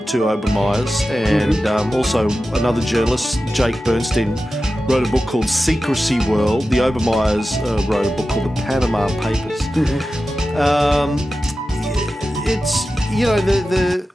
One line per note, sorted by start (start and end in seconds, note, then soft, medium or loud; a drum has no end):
0.00 0.48 E2 medium
0.00 0.45 B2 medium
0.00 0.45 E3 medium
0.00 0.45 G#3 medium
0.00 0.21 D4 soft
0.08 0.15 E4 medium
0.20 0.45 D4 medium
0.20 0.28 D5 medium
0.34 0.41 G#4 medium
0.45 1.08 A1 medium
0.45 2.57 A2 medium
0.45 0.53 E5 medium
0.45 kick medium
0.45 cross-stick medium
0.45 crash medium
0.45 low agogo medium
0.45 shekere medium
0.49 1.00 E3 medium
0.49 2.04 G#3 medium
0.49 1.26 C#4 medium
0.49 0.74 G#4 medium
0.60 0.67 A4 medium
0.60 high conga medium
0.71 0.80 G#4 medium
0.71 1.52 G#4 medium
0.71 closed hi-hat soft
0.71 low conga medium
0.71 shekere medium
0.85 0.93 C#5 medium
0.85 cross-stick medium
0.85 closed hi-hat medium
0.85 low agogo medium
0.99 2.54 E3 medium
0.99 1.41 C#5 medium
0.99 kick medium
0.99 closed hi-hat medium
0.99 low conga medium
0.99 shekere medium
1.11 1.19 G#4 medium
1.24 1.66 E2 medium
1.24 1.79 C#4 medium
1.24 1.32 C#5 medium
1.24 kick medium
1.24 cross-stick medium
1.24 closed hi-hat soft
1.24 low conga medium
1.24 low agogo medium
1.24 shekere loud
1.37 1.45 A4 medium
1.37 1.54 B4 medium
1.37 closed hi-hat soft
1.50 1.59 G#4 medium
1.50 2.54 G#4 medium
1.50 1.67 A4 medium
1.50 kick medium
1.50 closed hi-hat soft
1.50 high conga medium
1.50 shekere medium
1.64 1.80 G#4 medium
1.64 1.71 C#5 medium
1.64 cross-stick medium
1.64 low agogo medium
1.78 1.89 A1 medium
1.78 2.57 E2 medium
1.78 2.30 C#4 medium
1.78 1.94 F#4 medium
1.78 closed hi-hat soft
1.78 shekere medium
1.91 2.07 F4 medium
1.91 1.98 G#4 medium
1.91 closed hi-hat soft
1.91 high conga medium
2.03 2.35 E2 medium
2.03 2.54 G#3 medium
2.03 2.22 E4 medium
2.03 2.11 C#5 medium
2.03 kick medium
2.03 cross-stick medium
2.03 closed hi-hat soft
2.03 low agogo medium
2.03 shekere medium
2.17 2.35 G#3 medium
2.17 2.24 A4 medium
2.17 high conga medium
2.30 2.47 B3 medium
2.30 2.54 C#4 medium
2.30 2.38 G#4 medium
2.30 closed hi-hat soft
2.30 low conga medium
2.30 shekere medium
2.44 2.54 A1 medium
2.44 2.58 E4 medium
2.44 closed hi-hat soft
2.44 shekere soft
2.55 3.16 D2 medium
2.55 4.65 D3 medium
2.55 4.66 B3 medium
2.55 2.72 F#4 medium
2.55 2.64 D5 loud
2.55 kick medium
2.55 cross-stick medium
2.55 closed hi-hat medium
2.55 low agogo medium
2.55 shekere medium
2.69 2.83 E4 medium
2.69 2.76 B4 medium
2.69 high conga medium
2.80 2.98 D4 medium
2.80 3.35 F#4 medium
2.80 closed hi-hat medium
2.80 high conga medium
2.80 low conga medium
2.80 shekere medium
2.95 3.11 C#4 medium
2.95 3.03 D5 medium
2.95 cross-stick medium
2.95 closed hi-hat medium
2.95 low agogo medium
3.06 4.62 A3 medium
3.06 3.23 B3 medium
3.06 kick medium
3.06 closed hi-hat medium
3.06 low conga medium
3.06 shekere medium
3.22 3.31 D4 medium
3.22 3.29 A5 medium
3.33 3.74 A1 medium
3.33 3.49 E4 medium
3.33 kick medium
3.33 closed hi-hat medium
3.33 low conga medium
3.33 low agogo medium
3.33 shekere medium
3.47 3.61 F#4 medium
3.47 3.54 B4 medium
3.47 closed hi-hat medium
3.59 3.68 F#5 medium
3.59 kick medium
3.59 closed hi-hat medium
3.59 high conga medium
3.59 shekere medium
3.63 3.87 F#4 medium
3.73 cross-stick medium
3.73 low agogo medium
3.85 3.98 D2 medium
3.85 4.13 A2 medium
3.85 4.63 F#4 medium
3.85 3.94 B4 medium
3.85 closed hi-hat medium
3.85 shekere medium
4.00 4.07 F#5 medium
4.00 closed hi-hat medium
4.00 high conga medium
4.11 4.43 A1 medium
4.11 4.40 C#3 medium
4.11 4.20 D5 medium
4.11 kick medium
4.11 cross-stick medium
4.11 closed hi-hat soft
4.11 low agogo medium
4.11 shekere medium
4.26 4.33 B4 medium
4.26 high conga medium
4.36 4.63 B2 medium
4.36 4.46 F#5 medium
4.36 closed hi-hat medium
4.36 low conga medium
4.36 shekere medium
4.51 4.62 D3 medium
4.51 4.58 D5 medium
4.51 closed hi-hat medium
4.51 shekere soft
4.62 5.24 A1 medium
4.62 5.95 A2 medium
4.62 6.76 G#3 medium
4.62 4.71 G#5 medium
4.62 kick medium
4.62 cross-stick medium
4.62 closed hi-hat soft
4.62 low agogo medium
4.62 shekere medium
4.77 4.84 C#5 medium
4.77 high conga medium
4.89 5.71 G#4 medium
4.89 4.97 A4 medium
4.89 closed hi-hat medium
4.89 high conga medium
4.89 low conga medium
4.89 shekere loud
5.03 5.10 G#5 medium
5.03 cross-stick medium
5.03 closed hi-hat medium
5.03 low agogo medium
5.14 5.23 C#5 medium
5.14 kick medium
5.14 closed hi-hat medium
5.14 low conga medium
5.14 shekere medium
5.18 7.26 E3 medium
5.28 5.36 A4 medium
5.41 5.83 E2 medium
5.41 5.96 C#4 medium
5.41 5.50 G#5 medium
5.41 kick medium
5.41 cross-stick medium
5.41 closed hi-hat soft
5.41 low conga medium
5.41 low agogo medium
5.41 shekere medium
5.56 muted clean electric guitar stroke medium
5.56 closed hi-hat soft
5.67 7.01 G#4 medium
5.67 5.76 A4 medium
5.67 kick medium
5.67 closed hi-hat soft
5.67 high conga medium
5.67 shekere medium
5.82 5.98 D4 medium
5.82 5.89 G#5 medium
5.82 cross-stick medium
5.82 low agogo medium
5.94 6.06 A1 medium
5.94 6.22 E2 medium
5.94 6.12 B3 medium
5.94 6.13 E4 medium
5.94 closed hi-hat soft
5.94 shekere medium
6.08 6.75 C#4 medium
6.08 6.26 F4 medium
6.08 closed hi-hat medium
6.08 high conga medium
6.20 6.52 E2 medium
6.20 6.48 G#2 medium
6.20 6.37 E4 medium
6.20 6.28 G#5 medium
6.20 kick medium
6.20 cross-stick medium
6.20 closed hi-hat soft
6.20 low agogo medium
6.20 shekere medium
6.35 6.45 C#4 medium
6.35 6.42 C#5 medium
6.35 high conga medium
6.47 6.75 F#2 medium
6.47 6.55 A4 medium
6.47 closed hi-hat soft
6.47 low conga medium
6.47 shekere medium
6.60 6.71 A2 medium
6.60 closed hi-hat soft
6.60 shekere soft
6.72 7.34 E1 medium
6.72 8.30 E2 medium
6.72 8.81 G#3 medium
6.72 6.80 E5 medium
6.72 kick medium
6.72 cross-stick medium
6.72 closed hi-hat soft
6.72 low agogo medium
6.72 shekere medium
6.87 high conga medium
6.99 7.79 G#4 medium
6.99 closed hi-hat soft
6.99 high conga medium
6.99 low conga medium
6.99 shekere medium
7.12 7.19 E5 medium
7.12 cross-stick medium
7.12 closed hi-hat soft
7.12 low agogo medium
7.16 shekere soft
7.25 8.80 E3 medium
7.25 kick medium
7.25 closed hi-hat medium
7.25 low conga medium
7.25 shekere medium
7.38 7.45 G#5 medium
7.51 7.93 B1 medium
7.51 8.04 D4 medium
7.51 7.60 E5 medium
7.51 closed hi-hat soft
7.51 low conga medium
7.51 low agogo medium
7.51 shekere medium
7.65 muted clean electric guitar stroke medium
7.65 closed hi-hat soft
7.65 shekere soft
7.77 8.80 G#4 medium
7.77 7.85 G#5 medium
7.77 kick loud
7.77 closed hi-hat medium
7.77 high conga medium
7.77 shekere medium
7.92 8.08 A4 medium
7.92 cross-stick medium
7.92 low agogo medium
8.03 8.16 E1 medium
8.03 8.80 B2 medium
8.03 8.80 D4 medium
8.03 8.11 D5 medium
8.03 closed hi-hat soft
8.03 shekere medium
8.07 8.22 G#4 medium
8.18 8.33 F#4 medium
8.18 8.25 G#5 medium
8.18 closed hi-hat medium
8.18 high conga medium
8.18 shekere soft
8.29 8.61 B1 medium
8.29 8.57 F#2 medium
8.29 8.46 G#4 medium
8.29 8.38 E5 medium
8.29 kick medium
8.29 cross-stick medium
8.29 closed hi-hat soft
8.29 low agogo medium
8.29 shekere medium
8.44 8.57 B3 medium
8.44 muted clean electric guitar stroke medium
8.44 high conga medium
8.56 8.83 G#2 medium
8.56 8.73 D4 medium
8.56 8.64 G#5 medium
8.56 closed hi-hat medium
8.56 low conga medium
8.56 shekere medium
8.70 8.80 G#1 medium
8.70 8.85 F#4 medium
8.70 8.77 E5 medium
8.70 closed hi-hat medium
8.70 shekere soft
8.81 9.43 A1 medium
8.81 10.39 A2 medium
8.81 8.99 G#4 medium
8.81 8.90 A5 loud
8.81 muted nylon-string guitar stroke medium
8.81 kick medium
8.81 cross-stick medium
8.81 closed hi-hat medium
8.81 low agogo medium
8.81 shekere medium
8.86 10.96 A3 medium
8.86 9.62 C#4 medium
8.86 9.10 E4 medium
8.97 9.12 A4 medium
8.97 9.04 G#5 medium
8.97 high conga medium
9.08 9.86 E4 medium
9.08 9.27 F#4 medium
9.08 9.17 C#5 medium
9.08 closed hi-hat medium
9.08 high conga medium
9.08 low conga medium
9.08 shekere loud
9.22 9.36 D#4 medium
9.22 9.30 A5 medium
9.22 cross-stick medium
9.22 closed hi-hat medium
9.22 low agogo medium
9.34 10.89 E3 medium
9.34 9.49 E4 medium
9.34 9.43 G#5 medium
9.34 kick medium
9.34 closed hi-hat medium
9.34 low conga medium
9.34 shekere medium
9.48 9.55 A4 medium
9.48 9.57 A4 medium
9.60 10.00 E2 medium
9.60 10.14 C#4 medium
9.60 9.69 A5 medium
9.60 kick medium
9.60 cross-stick medium
9.60 closed hi-hat soft
9.60 low conga medium
9.60 low agogo medium
9.60 shekere loud
9.74 9.82 G#5 medium
9.74 closed hi-hat medium
9.86 10.91 E4 medium
9.86 10.42 G#4 medium
9.86 9.95 C#5 medium
9.86 kick medium
9.86 closed hi-hat soft
9.86 high conga medium
9.86 shekere medium
10.00 10.09 A5 medium
10.00 cross-stick medium
10.00 low agogo medium
10.12 10.24 A1 medium
10.12 10.91 E2 medium
10.12 10.28 B3 medium
10.12 closed hi-hat soft
10.12 shekere medium
10.27 10.91 C#4 soft
10.27 10.34 C#5 medium
10.27 closed hi-hat medium
10.27 high conga medium
10.38 10.69 E2 medium
10.38 10.65 B2 medium
10.38 11.18 A4 loud
10.38 10.47 A5 medium
10.38 kick medium
10.38 cross-stick medium
10.38 closed hi-hat soft
10.38 low agogo medium
10.38 shekere medium
10.54 10.61 G#5 medium
10.54 high conga medium
10.65 10.91 C#3 medium
10.65 10.73 C#5 medium
10.65 closed hi-hat soft
10.65 low conga medium
10.65 shekere medium
10.80 10.89 C#2 loud
10.80 closed hi-hat soft
10.80 shekere soft
10.91 11.51 D2 medium
10.91 13.00 D3 medium
10.91 13.01 B3 medium
10.91 10.99 F#5 medium
10.91 kick medium
10.91 cross-stick medium
10.91 closed hi-hat soft
10.91 low agogo medium
10.91 shekere medium
11.05 11.12 D5 medium
11.05 high conga medium
11.18 11.70 F#4 medium
11.18 closed hi-hat soft
11.18 high conga medium
11.18 low conga medium
11.18 shekere loud
11.31 11.38 F#5 medium
11.31 cross-stick medium
11.31 closed hi-hat medium
11.31 low agogo medium
11.43 12.97 A3 medium
11.43 kick medium
11.43 closed hi-hat medium
11.43 low conga medium
11.43 shekere medium
11.57 11.64 B5 medium
11.69 12.09 A1 medium
11.69 11.96 F#4 medium
11.69 11.78 F#5 medium
11.69 kick medium
11.69 closed hi-hat soft
11.69 low conga medium
11.69 low agogo medium
11.69 shekere medium
11.83 11.90 D5 medium
11.83 closed hi-hat medium
11.94 12.21 F#4 medium
11.94 12.04 B5 loud
11.94 kick medium
11.94 closed hi-hat medium
11.94 high conga medium
11.94 shekere medium
12.08 cross-stick medium
12.08 low agogo medium
12.21 12.33 D2 medium
12.21 12.48 A2 medium
12.21 12.97 F#4 medium
12.21 muted clean electric guitar stroke medium
12.21 closed hi-hat soft
12.21 shekere medium
12.35 12.42 B5 medium
12.35 closed hi-hat medium
12.35 high conga medium
12.46 12.77 A1 loud
12.46 12.55 F#5 medium
12.46 muted nylon-string guitar stroke medium
12.46 kick medium
12.46 cross-stick medium
12.46 closed hi-hat medium
12.46 low agogo medium
12.46 shekere medium
12.61 12.68 D5 medium
12.61 high conga medium
12.72 13.00 B2 medium
12.72 12.81 B5 medium
12.72 closed hi-hat medium
12.72 low conga medium
12.72 shekere medium
12.85 12.97 B1 loud
12.85 12.94 F#5 medium
12.85 closed hi-hat medium
12.85 shekere soft
12.97 13.59 A1 medium
12.97 13.94 A2 medium
12.97 13.08 A5 loud
12.97 muted nylon-string guitar stroke medium
12.97 kick medium
12.97 cross-stick medium
12.97 closed hi-hat medium
12.97 low agogo medium
12.97 shekere medium
13.14 13.20 G#5 medium
13.14 high conga medium
13.25 13.94 G#4 medium
13.25 13.34 C#5 medium
13.25 closed hi-hat medium
13.25 high conga medium
13.25 low conga medium
13.25 shekere loud
13.38 13.46 A5 medium
13.38 cross-stick medium
13.38 closed hi-hat medium
13.38 low agogo medium
13.49 13.59 G#5 medium
13.49 kick medium
13.49 closed hi-hat medium
13.49 low conga medium
13.49 shekere medium
13.54 13.94 E3 medium
13.65 13.71 C#5 medium
13.76 13.94 E2 medium
13.76 13.94 C#4 medium
13.76 13.85 A5 medium
13.76 kick medium
13.76 cross-stick medium
13.76 closed hi-hat soft
13.76 low conga medium
13.76 low agogo medium
13.76 shekere loud
13.90 closed hi-hat medium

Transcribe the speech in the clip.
two Obermeyers, and um, also another journalist, Jake Bernstein. Wrote a book called Secrecy World. The Obermeyers uh, wrote a book called The Panama Papers. Um, it's you know the the